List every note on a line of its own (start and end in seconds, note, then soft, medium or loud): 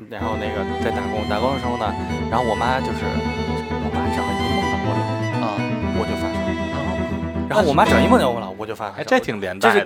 0.19 0.25 E2 medium
0.19 0.26 B3 soft
0.19 1.18 G4 soft
0.19 0.46 E5 medium
0.32 0.37 E2 soft
0.32 0.38 A3 soft
0.44 0.49 E2 soft
0.44 0.50 B3 soft
0.44 0.67 G5 medium
0.56 0.61 E2 soft
0.56 0.63 G3 soft
0.67 0.72 E2 soft
0.67 0.74 B3 soft
0.67 0.93 G5 medium
0.80 0.85 E2 soft
0.80 0.85 A3 soft
0.92 0.97 E2 soft
0.92 0.98 B3 soft
0.92 1.16 B5 medium
1.04 1.08 E2 soft
1.04 1.09 G3 soft
1.16 1.21 E2 medium
1.16 1.21 A3 soft
1.16 2.08 F#4 soft
1.16 1.65 C6 medium
1.28 1.32 E2 soft
1.28 1.33 G3 soft
1.39 1.44 E2 soft
1.39 1.45 A3 soft
1.51 1.55 E2 soft
1.51 1.57 F#3 soft
1.62 1.67 E2 medium
1.62 1.69 A3 medium
1.62 1.85 B5 medium
1.85 1.90 E2 soft
1.85 1.92 A3 soft
1.85 2.09 A5 medium
1.98 2.02 E2 soft
1.98 2.04 F#3 soft
2.09 2.13 D#2 medium
2.09 2.14 B3 medium
2.09 3.89 A4 medium
2.09 2.17 F#5 medium
2.19 2.24 D#2 soft
2.19 2.25 A3 soft
2.31 2.36 D#2 soft
2.31 2.37 B3 soft
2.31 2.77 B5 medium
2.43 2.48 D#2 soft
2.43 2.49 A3 soft
2.56 2.60 D#2 medium
2.56 2.61 B3 medium
2.67 2.71 D#2 soft
2.67 2.71 A3 soft
2.78 2.83 D#2 soft
2.78 2.84 B3 soft
2.78 3.02 A5 medium
2.89 2.95 D#2 soft
2.89 2.94 A3 soft
3.01 3.06 D#2 medium
3.01 3.06 B3 medium
3.01 3.69 F#5 medium
3.13 3.18 D#2 soft
3.13 3.18 A3 soft
3.25 3.29 D#2 soft
3.25 3.29 B3 soft
3.37 3.42 D#2 soft
3.37 3.41 A3 medium
3.47 3.52 D#2 medium
3.47 3.52 B3 medium
3.70 3.75 D#2 soft
3.70 3.75 B3 medium
3.82 3.87 D#2 medium
3.82 3.87 A3 medium
3.93 3.98 E2 medium
3.93 3.97 B3 medium
3.93 4.86 G4 medium
3.93 3.98 G5 medium
4.04 4.09 E2 medium
4.04 4.10 A3 soft
4.04 4.18 A5 medium
4.15 4.20 E2 medium
4.15 4.21 B3 soft
4.15 4.41 B5 medium
4.27 4.32 E2 soft
4.27 4.33 G3 medium
4.38 4.43 E2 medium
4.38 4.43 B3 medium
4.38 4.62 C6 medium
4.49 4.54 E2 medium
4.49 4.55 A3 medium
4.61 4.66 E2 medium
4.61 4.66 B3 soft
4.61 4.70 B5 medium
4.72 4.77 E2 medium
4.72 4.77 G3 medium
4.84 4.89 A2 medium
4.84 4.89 C4 medium
4.84 5.33 E4 medium
4.84 5.20 A5 medium
4.96 5.01 A2 soft
4.96 5.01 B3 soft
5.07 5.13 A2 soft
5.07 5.13 C4 medium
5.19 5.25 A2 medium
5.19 5.24 A3 soft
5.19 5.27 B5 medium
5.32 5.37 B2 medium
5.32 5.37 B3 medium
5.32 5.84 D#4 medium
5.32 5.41 A5 medium
5.57 5.62 B2 soft
5.57 5.63 B3 medium
5.57 5.66 F#5 medium
5.69 5.74 B2 soft
5.69 5.76 A3 medium
5.82 5.87 E2 medium
5.82 5.88 G3 medium
5.82 7.65 E4 medium
5.82 6.35 F#5 medium
5.95 6.00 E2 soft
5.95 6.00 F#3 soft
6.07 6.13 E2 soft
6.07 6.13 G3 soft
6.20 6.25 E2 soft
6.20 6.26 E3 soft
6.34 6.39 E2 medium
6.34 6.39 G3 medium
6.34 7.35 E5 medium
6.46 6.52 E2 soft
6.46 6.52 F#3 soft
6.59 6.65 E2 soft
6.59 6.64 G3 soft
6.72 6.77 E2 soft
6.72 6.77 E3 soft
6.84 6.89 E2 medium
6.84 6.90 G3 medium
6.97 7.02 E2 soft
6.97 7.03 F#3 soft
7.10 7.15 E2 soft
7.10 7.15 G3 soft
7.22 7.27 E2 soft
7.22 7.27 E3 soft
7.35 7.40 E2 medium
7.35 7.40 G3 medium
7.60 7.66 E2 soft
7.60 7.66 G3 medium
7.73 7.78 E2 soft
7.73 7.79 E3 soft
7.85 8.13 E2 medium
7.85 8.13 G3 medium
7.85 8.13 E4 medium
7.85 8.13 E5 medium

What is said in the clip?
然后那个在打工，打工的时候呢，然后我妈就是我妈只要一梦到我姥，啊，我就发烧，然后然后我妈只要一梦见我姥，我就发烧。哎，这挺连这带的。